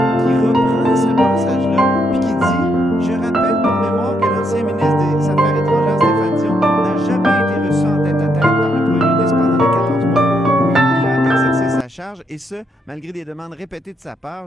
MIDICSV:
0, 0, Header, 1, 2, 480
1, 0, Start_track
1, 0, Key_signature, -1, "major"
1, 0, Tempo, 615385
1, 913, Time_signature, 4, 2, 24, 8
1, 1393, Tempo, 650054
1, 1873, Tempo, 591716
1, 4273, Tempo, 613497
1, 5713, Tempo, 578035
1, 9508, End_track
2, 0, Start_track
2, 0, Title_t, "Upright piano"
2, 0, Program_c, 0, 0
2, 0, Control_c, 0, 64, 127
2, 0, Note_on_c, 0, 41, 59
2, 0, Note_on_c, 0, 48, 47
2, 0, Note_on_c, 0, 57, 43
2, 0, Note_on_c, 0, 60, 47
2, 0, Note_on_c, 0, 65, 47
2, 0, Note_on_c, 0, 69, 57
2, 0, Note_on_c, 0, 72, 59
2, 0, Note_on_c, 0, 74, 57
2, 0, Note_on_c, 0, 77, 58
2, 0, Note_on_c, 0, 81, 69
2, 0, Note_on_c, 0, 84, 80
2, 0, Note_on_c, 0, 86, 67
2, 88, Note_off_c, 0, 65, 0
2, 88, Note_on_c, 0, 65, 49
2, 148, Note_off_c, 0, 48, 0
2, 198, Note_off_c, 0, 60, 0
2, 198, Note_on_c, 0, 60, 45
2, 269, Note_off_c, 0, 65, 0
2, 328, Note_off_c, 0, 57, 0
2, 328, Note_on_c, 0, 57, 46
2, 384, Note_off_c, 0, 60, 0
2, 403, Note_off_c, 0, 69, 0
2, 403, Note_off_c, 0, 77, 0
2, 427, Note_on_c, 0, 82, 77
2, 429, Note_off_c, 0, 81, 0
2, 434, Note_on_c, 0, 70, 58
2, 565, Note_on_c, 0, 65, 46
2, 656, Note_off_c, 0, 70, 0
2, 665, Note_on_c, 0, 81, 72
2, 669, Note_off_c, 0, 82, 0
2, 671, Note_on_c, 0, 60, 48
2, 681, Note_on_c, 0, 69, 55
2, 703, Note_off_c, 0, 57, 0
2, 751, Note_off_c, 0, 65, 0
2, 798, Note_on_c, 0, 57, 42
2, 865, Note_off_c, 0, 60, 0
2, 902, Note_off_c, 0, 69, 0
2, 911, Note_off_c, 0, 81, 0
2, 916, Note_off_c, 0, 57, 0
2, 917, Note_on_c, 0, 82, 74
2, 923, Note_on_c, 0, 79, 58
2, 924, Note_on_c, 0, 43, 58
2, 925, Control_c, 0, 64, 0
2, 926, Note_on_c, 0, 70, 57
2, 927, Note_off_c, 0, 72, 0
2, 930, Note_off_c, 0, 41, 0
2, 931, Note_off_c, 0, 74, 0
2, 931, Note_off_c, 0, 84, 0
2, 934, Note_off_c, 0, 86, 0
2, 1045, Control_c, 0, 64, 127
2, 1047, Note_on_c, 0, 64, 45
2, 1161, Note_on_c, 0, 60, 48
2, 1231, Note_off_c, 0, 64, 0
2, 1277, Note_on_c, 0, 55, 44
2, 1349, Note_off_c, 0, 60, 0
2, 1367, Note_off_c, 0, 79, 0
2, 1368, Note_off_c, 0, 70, 0
2, 1388, Note_on_c, 0, 84, 76
2, 1392, Note_on_c, 0, 79, 56
2, 1395, Note_off_c, 0, 82, 0
2, 1395, Note_on_c, 0, 72, 61
2, 1513, Note_on_c, 0, 64, 46
2, 1629, Note_on_c, 0, 60, 48
2, 1659, Note_off_c, 0, 55, 0
2, 1707, Note_off_c, 0, 64, 0
2, 1747, Note_on_c, 0, 55, 43
2, 1824, Note_off_c, 0, 60, 0
2, 1843, Note_off_c, 0, 79, 0
2, 1844, Note_off_c, 0, 72, 0
2, 1850, Note_off_c, 0, 43, 0
2, 1851, Note_off_c, 0, 84, 0
2, 1856, Note_on_c, 0, 89, 71
2, 1858, Note_on_c, 0, 41, 53
2, 1862, Note_on_c, 0, 84, 58
2, 1865, Note_on_c, 0, 77, 59
2, 1869, Note_off_c, 0, 55, 0
2, 1890, Control_c, 0, 64, 0
2, 2003, Note_on_c, 0, 65, 47
2, 2004, Control_c, 0, 64, 127
2, 2119, Note_on_c, 0, 60, 44
2, 2195, Note_off_c, 0, 65, 0
2, 2256, Note_on_c, 0, 57, 45
2, 2311, Note_off_c, 0, 60, 0
2, 2322, Note_off_c, 0, 84, 0
2, 2324, Note_off_c, 0, 77, 0
2, 2351, Note_off_c, 0, 89, 0
2, 2486, Note_on_c, 0, 65, 44
2, 2612, Note_on_c, 0, 88, 75
2, 2621, Note_on_c, 0, 60, 48
2, 2623, Note_on_c, 0, 76, 59
2, 2633, Note_off_c, 0, 57, 0
2, 2676, Note_off_c, 0, 65, 0
2, 2731, Note_on_c, 0, 57, 41
2, 2804, Note_off_c, 0, 41, 0
2, 2804, Note_off_c, 0, 60, 0
2, 2837, Note_off_c, 0, 76, 0
2, 2847, Note_off_c, 0, 57, 0
2, 2847, Note_off_c, 0, 88, 0
2, 2848, Note_on_c, 0, 43, 58
2, 2849, Note_on_c, 0, 86, 66
2, 2854, Note_on_c, 0, 74, 51
2, 2858, Control_c, 0, 64, 0
2, 2861, Note_on_c, 0, 82, 49
2, 2979, Note_on_c, 0, 70, 42
2, 2984, Control_c, 0, 64, 127
2, 3082, Note_on_c, 0, 58, 47
2, 3161, Note_off_c, 0, 70, 0
2, 3198, Note_on_c, 0, 55, 44
2, 3273, Note_off_c, 0, 58, 0
2, 3294, Note_off_c, 0, 74, 0
2, 3297, Note_off_c, 0, 82, 0
2, 3322, Note_on_c, 0, 84, 69
2, 3324, Note_off_c, 0, 86, 0
2, 3328, Note_on_c, 0, 72, 55
2, 3437, Note_on_c, 0, 70, 44
2, 3556, Note_on_c, 0, 58, 46
2, 3584, Note_off_c, 0, 55, 0
2, 3631, Note_off_c, 0, 70, 0
2, 3671, Note_on_c, 0, 55, 42
2, 3750, Note_off_c, 0, 58, 0
2, 3771, Note_off_c, 0, 72, 0
2, 3774, Note_off_c, 0, 43, 0
2, 3800, Note_off_c, 0, 84, 0
2, 3802, Note_on_c, 0, 82, 67
2, 3803, Note_on_c, 0, 50, 45
2, 3808, Note_on_c, 0, 70, 54
2, 3809, Note_on_c, 0, 79, 55
2, 3866, Note_off_c, 0, 55, 0
2, 3903, Note_off_c, 0, 70, 0
2, 3915, Note_on_c, 0, 70, 44
2, 3990, Note_off_c, 0, 50, 0
2, 4044, Note_on_c, 0, 58, 44
2, 4105, Note_off_c, 0, 70, 0
2, 4151, Note_on_c, 0, 55, 45
2, 4230, Note_off_c, 0, 58, 0
2, 4247, Note_off_c, 0, 79, 0
2, 4260, Note_on_c, 0, 84, 71
2, 4268, Note_on_c, 0, 72, 57
2, 4275, Note_off_c, 0, 82, 0
2, 4399, Note_on_c, 0, 70, 44
2, 4490, Note_off_c, 0, 72, 0
2, 4495, Note_on_c, 0, 82, 71
2, 4497, Note_off_c, 0, 70, 0
2, 4503, Note_off_c, 0, 84, 0
2, 4506, Note_on_c, 0, 58, 49
2, 4509, Note_on_c, 0, 70, 56
2, 4531, Note_off_c, 0, 55, 0
2, 4633, Note_on_c, 0, 55, 42
2, 4699, Note_off_c, 0, 58, 0
2, 4732, Note_off_c, 0, 70, 0
2, 4741, Note_off_c, 0, 82, 0
2, 4751, Note_off_c, 0, 55, 0
2, 4752, Note_on_c, 0, 84, 75
2, 4762, Control_c, 0, 64, 0
2, 4762, Note_on_c, 0, 72, 58
2, 4763, Note_on_c, 0, 45, 57
2, 4768, Note_on_c, 0, 81, 57
2, 4879, Note_on_c, 0, 69, 44
2, 4913, Control_c, 0, 64, 127
2, 4997, Note_on_c, 0, 62, 48
2, 5064, Note_off_c, 0, 69, 0
2, 5130, Note_on_c, 0, 54, 43
2, 5182, Note_off_c, 0, 62, 0
2, 5201, Note_off_c, 0, 72, 0
2, 5203, Note_off_c, 0, 81, 0
2, 5227, Note_off_c, 0, 84, 0
2, 5233, Note_on_c, 0, 86, 77
2, 5236, Note_on_c, 0, 74, 59
2, 5239, Note_on_c, 0, 81, 58
2, 5352, Note_on_c, 0, 69, 47
2, 5478, Note_on_c, 0, 62, 45
2, 5506, Note_off_c, 0, 54, 0
2, 5547, Note_off_c, 0, 69, 0
2, 5604, Note_on_c, 0, 54, 44
2, 5671, Note_off_c, 0, 62, 0
2, 5689, Note_off_c, 0, 74, 0
2, 5691, Note_off_c, 0, 81, 0
2, 5694, Note_off_c, 0, 45, 0
2, 5716, Note_off_c, 0, 86, 0
2, 5720, Note_off_c, 0, 54, 0
2, 5723, Note_on_c, 0, 91, 76
2, 5724, Note_on_c, 0, 79, 57
2, 5728, Note_on_c, 0, 86, 57
2, 5729, Control_c, 0, 64, 0
2, 5732, Note_on_c, 0, 43, 56
2, 5844, Note_on_c, 0, 70, 47
2, 5886, Control_c, 0, 64, 127
2, 5986, Note_on_c, 0, 62, 46
2, 6038, Note_off_c, 0, 70, 0
2, 6094, Note_on_c, 0, 50, 46
2, 6169, Note_off_c, 0, 62, 0
2, 6178, Note_off_c, 0, 79, 0
2, 6180, Note_off_c, 0, 86, 0
2, 6210, Note_off_c, 0, 91, 0
2, 6330, Note_on_c, 0, 70, 45
2, 6456, Note_on_c, 0, 62, 49
2, 6477, Note_off_c, 0, 50, 0
2, 6522, Note_off_c, 0, 70, 0
2, 6579, Note_on_c, 0, 50, 43
2, 6646, Note_off_c, 0, 62, 0
2, 6670, Note_off_c, 0, 43, 0
2, 6695, Note_off_c, 0, 50, 0
2, 6695, Note_on_c, 0, 89, 80
2, 6703, Control_c, 0, 64, 0
2, 6711, Note_on_c, 0, 84, 61
2, 6714, Note_on_c, 0, 45, 59
2, 6716, Note_on_c, 0, 77, 63
2, 6833, Note_on_c, 0, 69, 45
2, 6847, Control_c, 0, 64, 127
2, 6952, Note_on_c, 0, 60, 49
2, 7015, Note_off_c, 0, 69, 0
2, 7076, Note_on_c, 0, 53, 46
2, 7134, Note_off_c, 0, 60, 0
2, 7149, Note_off_c, 0, 84, 0
2, 7152, Note_off_c, 0, 77, 0
2, 7174, Note_off_c, 0, 89, 0
2, 7186, Note_on_c, 0, 88, 78
2, 7199, Note_on_c, 0, 76, 61
2, 7329, Note_on_c, 0, 69, 47
2, 7445, Note_on_c, 0, 60, 49
2, 7448, Note_off_c, 0, 53, 0
2, 7502, Note_off_c, 0, 69, 0
2, 7558, Note_on_c, 0, 53, 46
2, 7620, Note_off_c, 0, 60, 0
2, 7633, Note_off_c, 0, 76, 0
2, 7635, Note_off_c, 0, 45, 0
2, 7659, Note_off_c, 0, 88, 0
2, 7665, Note_off_c, 0, 53, 0
2, 7666, Control_c, 0, 64, 0
2, 7673, Note_on_c, 0, 82, 60
2, 7674, Note_on_c, 0, 85, 78
2, 7678, Note_on_c, 0, 46, 59
2, 7682, Note_on_c, 0, 73, 60
2, 7809, Note_on_c, 0, 67, 48
2, 7822, Control_c, 0, 64, 127
2, 7921, Note_on_c, 0, 61, 46
2, 7982, Note_off_c, 0, 67, 0
2, 8031, Note_on_c, 0, 53, 45
2, 8097, Note_off_c, 0, 61, 0
2, 8108, Note_off_c, 0, 82, 0
2, 8113, Note_off_c, 0, 73, 0
2, 8141, Note_off_c, 0, 85, 0
2, 8141, Note_on_c, 0, 86, 82
2, 8144, Note_on_c, 0, 74, 62
2, 8264, Note_on_c, 0, 67, 45
2, 8358, Note_off_c, 0, 74, 0
2, 8373, Note_off_c, 0, 86, 0
2, 8385, Note_on_c, 0, 85, 76
2, 8397, Note_on_c, 0, 61, 49
2, 8401, Note_off_c, 0, 53, 0
2, 8404, Note_on_c, 0, 73, 60
2, 8447, Note_off_c, 0, 67, 0
2, 8511, Note_on_c, 0, 53, 44
2, 8573, Note_off_c, 0, 61, 0
2, 8591, Note_off_c, 0, 46, 0
2, 8609, Note_off_c, 0, 73, 0
2, 8615, Note_off_c, 0, 85, 0
2, 8618, Note_off_c, 0, 53, 0
2, 8618, Control_c, 0, 64, 0
2, 8634, Note_on_c, 0, 93, 90
2, 8639, Note_on_c, 0, 81, 73
2, 8641, Note_on_c, 0, 88, 73
2, 8642, Note_on_c, 0, 48, 58
2, 8758, Note_on_c, 0, 64, 46
2, 8772, Control_c, 0, 64, 127
2, 8868, Note_on_c, 0, 67, 50
2, 8931, Note_off_c, 0, 64, 0
2, 8986, Note_on_c, 0, 60, 47
2, 9013, Note_off_c, 0, 81, 0
2, 9014, Note_off_c, 0, 88, 0
2, 9039, Note_off_c, 0, 93, 0
2, 9044, Note_off_c, 0, 67, 0
2, 9056, Note_on_c, 0, 93, 54
2, 9091, Note_on_c, 0, 91, 69
2, 9095, Note_off_c, 0, 93, 0
2, 9102, Note_on_c, 0, 79, 53
2, 9102, Note_on_c, 0, 88, 58
2, 9228, Note_on_c, 0, 64, 49
2, 9342, Note_on_c, 0, 67, 45
2, 9351, Note_off_c, 0, 60, 0
2, 9402, Note_off_c, 0, 64, 0
2, 9451, Note_on_c, 0, 60, 48
2, 9508, Note_off_c, 0, 48, 0
2, 9508, Note_off_c, 0, 60, 0
2, 9508, Note_off_c, 0, 67, 0
2, 9508, Note_off_c, 0, 79, 0
2, 9508, Note_off_c, 0, 88, 0
2, 9508, Note_off_c, 0, 91, 0
2, 9508, End_track
0, 0, End_of_file